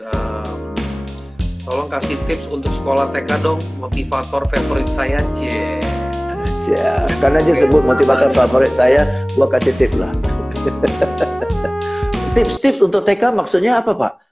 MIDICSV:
0, 0, Header, 1, 5, 480
1, 0, Start_track
1, 0, Tempo, 631579
1, 103, Time_signature, 4, 2, 24, 8
1, 9555, End_track
2, 0, Start_track
2, 0, Title_t, "Flugelhorn"
2, 0, Program_c, 0, 56
2, 3481, Note_on_c, 0, 63, 75
2, 3871, Note_on_c, 0, 62, 75
2, 3882, Note_off_c, 0, 63, 0
2, 3950, Note_off_c, 0, 62, 0
2, 3956, Note_on_c, 0, 63, 81
2, 4429, Note_on_c, 0, 65, 80
2, 4441, Note_off_c, 0, 63, 0
2, 4825, Note_on_c, 0, 68, 90
2, 4836, Note_off_c, 0, 65, 0
2, 5311, Note_on_c, 0, 65, 79
2, 5322, Note_off_c, 0, 68, 0
2, 5385, Note_off_c, 0, 65, 0
2, 5390, Note_on_c, 0, 66, 87
2, 5752, Note_off_c, 0, 66, 0
2, 5782, Note_on_c, 0, 68, 95
2, 5870, Note_on_c, 0, 67, 104
2, 5882, Note_off_c, 0, 68, 0
2, 6259, Note_off_c, 0, 67, 0
2, 6282, Note_on_c, 0, 67, 98
2, 6315, Note_off_c, 0, 67, 0
2, 6365, Note_on_c, 0, 70, 88
2, 7283, Note_off_c, 0, 70, 0
2, 8238, Note_on_c, 0, 68, 70
2, 8272, Note_on_c, 0, 66, 91
2, 8283, Note_off_c, 0, 68, 0
2, 8668, Note_on_c, 0, 70, 92
2, 8680, Note_off_c, 0, 66, 0
2, 8764, Note_on_c, 0, 68, 106
2, 8775, Note_off_c, 0, 70, 0
2, 9240, Note_on_c, 0, 66, 91
2, 9251, Note_off_c, 0, 68, 0
2, 9555, Note_off_c, 0, 66, 0
2, 9555, End_track
3, 0, Start_track
3, 0, Title_t, "Upright piano"
3, 0, Program_c, 1, 0
3, 95, Note_on_c, 1, 56, 69
3, 99, Note_on_c, 1, 61, 64
3, 101, Note_on_c, 1, 63, 67
3, 105, Note_on_c, 1, 65, 63
3, 113, Note_on_c, 1, 70, 80
3, 270, Note_off_c, 1, 56, 0
3, 272, Note_off_c, 1, 61, 0
3, 273, Note_off_c, 1, 63, 0
3, 275, Note_off_c, 1, 65, 0
3, 279, Note_off_c, 1, 70, 0
3, 330, Note_on_c, 1, 56, 67
3, 334, Note_on_c, 1, 61, 55
3, 342, Note_on_c, 1, 63, 56
3, 345, Note_on_c, 1, 65, 59
3, 351, Note_on_c, 1, 70, 69
3, 946, Note_off_c, 1, 56, 0
3, 948, Note_off_c, 1, 61, 0
3, 952, Note_off_c, 1, 63, 0
3, 953, Note_off_c, 1, 65, 0
3, 956, Note_off_c, 1, 70, 0
3, 1531, Note_on_c, 1, 56, 72
3, 1533, Note_on_c, 1, 61, 70
3, 1541, Note_on_c, 1, 63, 64
3, 1544, Note_on_c, 1, 65, 65
3, 1548, Note_on_c, 1, 73, 75
3, 1842, Note_off_c, 1, 56, 0
3, 1843, Note_off_c, 1, 61, 0
3, 1846, Note_off_c, 1, 63, 0
3, 1848, Note_off_c, 1, 65, 0
3, 1850, Note_off_c, 1, 73, 0
3, 2014, Note_on_c, 1, 55, 72
3, 2017, Note_on_c, 1, 60, 71
3, 2022, Note_on_c, 1, 63, 72
3, 2024, Note_on_c, 1, 65, 64
3, 2030, Note_on_c, 1, 70, 82
3, 2190, Note_off_c, 1, 55, 0
3, 2191, Note_off_c, 1, 60, 0
3, 2194, Note_off_c, 1, 63, 0
3, 2195, Note_off_c, 1, 65, 0
3, 2197, Note_off_c, 1, 70, 0
3, 2255, Note_on_c, 1, 55, 67
3, 2259, Note_on_c, 1, 60, 61
3, 2265, Note_on_c, 1, 63, 65
3, 2267, Note_on_c, 1, 65, 59
3, 2269, Note_on_c, 1, 70, 73
3, 2868, Note_off_c, 1, 55, 0
3, 2870, Note_off_c, 1, 60, 0
3, 2873, Note_off_c, 1, 63, 0
3, 2875, Note_off_c, 1, 65, 0
3, 2876, Note_off_c, 1, 70, 0
3, 3461, Note_on_c, 1, 55, 78
3, 3464, Note_on_c, 1, 60, 69
3, 3469, Note_on_c, 1, 63, 71
3, 3473, Note_on_c, 1, 65, 70
3, 3480, Note_on_c, 1, 70, 86
3, 3767, Note_off_c, 1, 55, 0
3, 3768, Note_off_c, 1, 60, 0
3, 3771, Note_off_c, 1, 63, 0
3, 3773, Note_off_c, 1, 65, 0
3, 3776, Note_off_c, 1, 70, 0
3, 3941, Note_on_c, 1, 58, 68
3, 3945, Note_on_c, 1, 61, 63
3, 3948, Note_on_c, 1, 63, 59
3, 3955, Note_on_c, 1, 65, 59
3, 3956, Note_on_c, 1, 68, 68
3, 4113, Note_off_c, 1, 58, 0
3, 4115, Note_off_c, 1, 61, 0
3, 4117, Note_off_c, 1, 63, 0
3, 4120, Note_off_c, 1, 65, 0
3, 4121, Note_off_c, 1, 68, 0
3, 4179, Note_on_c, 1, 58, 67
3, 4180, Note_on_c, 1, 61, 58
3, 4186, Note_on_c, 1, 63, 58
3, 4193, Note_on_c, 1, 65, 60
3, 4195, Note_on_c, 1, 68, 62
3, 4245, Note_on_c, 1, 70, 72
3, 4252, Note_off_c, 1, 68, 0
3, 4790, Note_off_c, 1, 58, 0
3, 4791, Note_off_c, 1, 61, 0
3, 4794, Note_off_c, 1, 63, 0
3, 4797, Note_off_c, 1, 65, 0
3, 4824, Note_off_c, 1, 70, 0
3, 5614, Note_on_c, 1, 58, 60
3, 5616, Note_on_c, 1, 61, 53
3, 5622, Note_on_c, 1, 63, 51
3, 5628, Note_on_c, 1, 65, 53
3, 5631, Note_on_c, 1, 70, 66
3, 5790, Note_off_c, 1, 58, 0
3, 5791, Note_off_c, 1, 61, 0
3, 5793, Note_off_c, 1, 63, 0
3, 5797, Note_off_c, 1, 65, 0
3, 5798, Note_off_c, 1, 70, 0
3, 5856, Note_on_c, 1, 58, 68
3, 5862, Note_on_c, 1, 60, 61
3, 5868, Note_on_c, 1, 63, 62
3, 5870, Note_on_c, 1, 65, 62
3, 5873, Note_on_c, 1, 67, 73
3, 6031, Note_off_c, 1, 58, 0
3, 6034, Note_off_c, 1, 60, 0
3, 6036, Note_off_c, 1, 63, 0
3, 6038, Note_off_c, 1, 65, 0
3, 6039, Note_off_c, 1, 67, 0
3, 6090, Note_on_c, 1, 58, 63
3, 6095, Note_on_c, 1, 60, 60
3, 6097, Note_on_c, 1, 63, 57
3, 6100, Note_on_c, 1, 65, 56
3, 6108, Note_on_c, 1, 67, 73
3, 6706, Note_off_c, 1, 58, 0
3, 6708, Note_off_c, 1, 60, 0
3, 6710, Note_off_c, 1, 63, 0
3, 6711, Note_off_c, 1, 65, 0
3, 6715, Note_off_c, 1, 67, 0
3, 7534, Note_on_c, 1, 58, 64
3, 7537, Note_on_c, 1, 60, 66
3, 7543, Note_on_c, 1, 63, 60
3, 7547, Note_on_c, 1, 65, 62
3, 7552, Note_on_c, 1, 69, 73
3, 7710, Note_off_c, 1, 58, 0
3, 7711, Note_off_c, 1, 60, 0
3, 7714, Note_off_c, 1, 63, 0
3, 7716, Note_off_c, 1, 65, 0
3, 7719, Note_off_c, 1, 69, 0
3, 7775, Note_on_c, 1, 56, 78
3, 7776, Note_on_c, 1, 59, 75
3, 7782, Note_on_c, 1, 61, 74
3, 7789, Note_on_c, 1, 63, 73
3, 7792, Note_on_c, 1, 66, 86
3, 7950, Note_off_c, 1, 56, 0
3, 7951, Note_off_c, 1, 59, 0
3, 7954, Note_off_c, 1, 61, 0
3, 7957, Note_off_c, 1, 63, 0
3, 7958, Note_off_c, 1, 66, 0
3, 8012, Note_on_c, 1, 56, 78
3, 8018, Note_on_c, 1, 59, 71
3, 8023, Note_on_c, 1, 61, 67
3, 8026, Note_on_c, 1, 63, 72
3, 8029, Note_on_c, 1, 68, 80
3, 8627, Note_off_c, 1, 56, 0
3, 8630, Note_off_c, 1, 59, 0
3, 8632, Note_off_c, 1, 61, 0
3, 8634, Note_off_c, 1, 63, 0
3, 8635, Note_off_c, 1, 68, 0
3, 9451, Note_on_c, 1, 56, 54
3, 9454, Note_on_c, 1, 59, 53
3, 9460, Note_on_c, 1, 61, 55
3, 9465, Note_on_c, 1, 63, 53
3, 9467, Note_on_c, 1, 66, 66
3, 9555, Note_off_c, 1, 56, 0
3, 9555, Note_off_c, 1, 59, 0
3, 9555, Note_off_c, 1, 61, 0
3, 9555, Note_off_c, 1, 63, 0
3, 9555, Note_off_c, 1, 66, 0
3, 9555, End_track
4, 0, Start_track
4, 0, Title_t, "Double bass"
4, 0, Program_c, 2, 43
4, 104, Note_on_c, 2, 39, 91
4, 559, Note_off_c, 2, 39, 0
4, 588, Note_on_c, 2, 37, 71
4, 1041, Note_off_c, 2, 37, 0
4, 1062, Note_on_c, 2, 41, 76
4, 1518, Note_off_c, 2, 41, 0
4, 1545, Note_on_c, 2, 39, 82
4, 2000, Note_off_c, 2, 39, 0
4, 2022, Note_on_c, 2, 41, 87
4, 2479, Note_off_c, 2, 41, 0
4, 2505, Note_on_c, 2, 43, 84
4, 2960, Note_off_c, 2, 43, 0
4, 2981, Note_on_c, 2, 39, 78
4, 3438, Note_off_c, 2, 39, 0
4, 3465, Note_on_c, 2, 36, 79
4, 3920, Note_off_c, 2, 36, 0
4, 3946, Note_on_c, 2, 39, 96
4, 4401, Note_off_c, 2, 39, 0
4, 4428, Note_on_c, 2, 37, 83
4, 4881, Note_off_c, 2, 37, 0
4, 4905, Note_on_c, 2, 41, 83
4, 5360, Note_off_c, 2, 41, 0
4, 5388, Note_on_c, 2, 39, 85
4, 5842, Note_off_c, 2, 39, 0
4, 5865, Note_on_c, 2, 41, 97
4, 6320, Note_off_c, 2, 41, 0
4, 6346, Note_on_c, 2, 39, 73
4, 6800, Note_off_c, 2, 39, 0
4, 6821, Note_on_c, 2, 43, 89
4, 7278, Note_off_c, 2, 43, 0
4, 7303, Note_on_c, 2, 41, 81
4, 7531, Note_off_c, 2, 41, 0
4, 7548, Note_on_c, 2, 39, 73
4, 7773, Note_off_c, 2, 39, 0
4, 7785, Note_on_c, 2, 37, 93
4, 8240, Note_off_c, 2, 37, 0
4, 8264, Note_on_c, 2, 39, 76
4, 8719, Note_off_c, 2, 39, 0
4, 8742, Note_on_c, 2, 41, 76
4, 9199, Note_off_c, 2, 41, 0
4, 9227, Note_on_c, 2, 35, 82
4, 9555, Note_off_c, 2, 35, 0
4, 9555, End_track
5, 0, Start_track
5, 0, Title_t, "Drums"
5, 100, Note_on_c, 9, 42, 66
5, 101, Note_on_c, 9, 36, 97
5, 176, Note_off_c, 9, 42, 0
5, 177, Note_off_c, 9, 36, 0
5, 342, Note_on_c, 9, 42, 62
5, 418, Note_off_c, 9, 42, 0
5, 581, Note_on_c, 9, 42, 68
5, 589, Note_on_c, 9, 38, 93
5, 657, Note_off_c, 9, 42, 0
5, 665, Note_off_c, 9, 38, 0
5, 817, Note_on_c, 9, 42, 66
5, 893, Note_off_c, 9, 42, 0
5, 1060, Note_on_c, 9, 36, 70
5, 1068, Note_on_c, 9, 42, 71
5, 1136, Note_off_c, 9, 36, 0
5, 1144, Note_off_c, 9, 42, 0
5, 1215, Note_on_c, 9, 42, 49
5, 1291, Note_off_c, 9, 42, 0
5, 1300, Note_on_c, 9, 42, 63
5, 1376, Note_off_c, 9, 42, 0
5, 1538, Note_on_c, 9, 42, 89
5, 1547, Note_on_c, 9, 38, 99
5, 1614, Note_off_c, 9, 42, 0
5, 1623, Note_off_c, 9, 38, 0
5, 1685, Note_on_c, 9, 36, 78
5, 1761, Note_off_c, 9, 36, 0
5, 1775, Note_on_c, 9, 42, 64
5, 1851, Note_off_c, 9, 42, 0
5, 2020, Note_on_c, 9, 42, 65
5, 2021, Note_on_c, 9, 36, 103
5, 2096, Note_off_c, 9, 42, 0
5, 2097, Note_off_c, 9, 36, 0
5, 2257, Note_on_c, 9, 42, 62
5, 2333, Note_off_c, 9, 42, 0
5, 2497, Note_on_c, 9, 42, 75
5, 2504, Note_on_c, 9, 38, 90
5, 2573, Note_off_c, 9, 42, 0
5, 2580, Note_off_c, 9, 38, 0
5, 2739, Note_on_c, 9, 42, 61
5, 2815, Note_off_c, 9, 42, 0
5, 2979, Note_on_c, 9, 36, 67
5, 2989, Note_on_c, 9, 42, 70
5, 3055, Note_off_c, 9, 36, 0
5, 3065, Note_off_c, 9, 42, 0
5, 3133, Note_on_c, 9, 42, 48
5, 3209, Note_off_c, 9, 42, 0
5, 3217, Note_on_c, 9, 42, 64
5, 3293, Note_off_c, 9, 42, 0
5, 3380, Note_on_c, 9, 36, 89
5, 3456, Note_off_c, 9, 36, 0
5, 3458, Note_on_c, 9, 42, 86
5, 3467, Note_on_c, 9, 38, 101
5, 3534, Note_off_c, 9, 42, 0
5, 3543, Note_off_c, 9, 38, 0
5, 3607, Note_on_c, 9, 36, 84
5, 3683, Note_off_c, 9, 36, 0
5, 3700, Note_on_c, 9, 42, 56
5, 3706, Note_on_c, 9, 36, 71
5, 3776, Note_off_c, 9, 42, 0
5, 3782, Note_off_c, 9, 36, 0
5, 3866, Note_on_c, 9, 36, 77
5, 3942, Note_off_c, 9, 36, 0
5, 3942, Note_on_c, 9, 42, 66
5, 3944, Note_on_c, 9, 36, 101
5, 4018, Note_off_c, 9, 42, 0
5, 4020, Note_off_c, 9, 36, 0
5, 4182, Note_on_c, 9, 42, 63
5, 4258, Note_off_c, 9, 42, 0
5, 4420, Note_on_c, 9, 42, 76
5, 4428, Note_on_c, 9, 38, 89
5, 4496, Note_off_c, 9, 42, 0
5, 4504, Note_off_c, 9, 38, 0
5, 4658, Note_on_c, 9, 42, 73
5, 4734, Note_off_c, 9, 42, 0
5, 4902, Note_on_c, 9, 36, 76
5, 4914, Note_on_c, 9, 42, 74
5, 4978, Note_off_c, 9, 36, 0
5, 4990, Note_off_c, 9, 42, 0
5, 5142, Note_on_c, 9, 42, 61
5, 5218, Note_off_c, 9, 42, 0
5, 5303, Note_on_c, 9, 36, 86
5, 5379, Note_off_c, 9, 36, 0
5, 5382, Note_on_c, 9, 42, 90
5, 5390, Note_on_c, 9, 38, 107
5, 5458, Note_off_c, 9, 42, 0
5, 5466, Note_off_c, 9, 38, 0
5, 5527, Note_on_c, 9, 36, 91
5, 5603, Note_off_c, 9, 36, 0
5, 5622, Note_on_c, 9, 42, 64
5, 5698, Note_off_c, 9, 42, 0
5, 5863, Note_on_c, 9, 36, 108
5, 5863, Note_on_c, 9, 42, 61
5, 5939, Note_off_c, 9, 36, 0
5, 5939, Note_off_c, 9, 42, 0
5, 6101, Note_on_c, 9, 42, 69
5, 6177, Note_off_c, 9, 42, 0
5, 6338, Note_on_c, 9, 42, 81
5, 6345, Note_on_c, 9, 38, 100
5, 6414, Note_off_c, 9, 42, 0
5, 6421, Note_off_c, 9, 38, 0
5, 6579, Note_on_c, 9, 42, 69
5, 6655, Note_off_c, 9, 42, 0
5, 6820, Note_on_c, 9, 36, 74
5, 6831, Note_on_c, 9, 42, 78
5, 6896, Note_off_c, 9, 36, 0
5, 6907, Note_off_c, 9, 42, 0
5, 7062, Note_on_c, 9, 42, 69
5, 7138, Note_off_c, 9, 42, 0
5, 7302, Note_on_c, 9, 42, 97
5, 7310, Note_on_c, 9, 38, 117
5, 7378, Note_off_c, 9, 42, 0
5, 7386, Note_off_c, 9, 38, 0
5, 7447, Note_on_c, 9, 36, 83
5, 7523, Note_off_c, 9, 36, 0
5, 7540, Note_on_c, 9, 42, 66
5, 7546, Note_on_c, 9, 36, 64
5, 7616, Note_off_c, 9, 42, 0
5, 7622, Note_off_c, 9, 36, 0
5, 7705, Note_on_c, 9, 36, 81
5, 7781, Note_off_c, 9, 36, 0
5, 7784, Note_on_c, 9, 36, 106
5, 7784, Note_on_c, 9, 42, 66
5, 7860, Note_off_c, 9, 36, 0
5, 7860, Note_off_c, 9, 42, 0
5, 8023, Note_on_c, 9, 42, 69
5, 8099, Note_off_c, 9, 42, 0
5, 8260, Note_on_c, 9, 42, 74
5, 8267, Note_on_c, 9, 38, 99
5, 8336, Note_off_c, 9, 42, 0
5, 8343, Note_off_c, 9, 38, 0
5, 8497, Note_on_c, 9, 42, 66
5, 8573, Note_off_c, 9, 42, 0
5, 8740, Note_on_c, 9, 36, 75
5, 8747, Note_on_c, 9, 42, 73
5, 8816, Note_off_c, 9, 36, 0
5, 8823, Note_off_c, 9, 42, 0
5, 8980, Note_on_c, 9, 42, 67
5, 9056, Note_off_c, 9, 42, 0
5, 9140, Note_on_c, 9, 36, 87
5, 9216, Note_off_c, 9, 36, 0
5, 9217, Note_on_c, 9, 42, 96
5, 9225, Note_on_c, 9, 38, 107
5, 9293, Note_off_c, 9, 42, 0
5, 9301, Note_off_c, 9, 38, 0
5, 9364, Note_on_c, 9, 36, 82
5, 9440, Note_off_c, 9, 36, 0
5, 9460, Note_on_c, 9, 42, 70
5, 9536, Note_off_c, 9, 42, 0
5, 9555, End_track
0, 0, End_of_file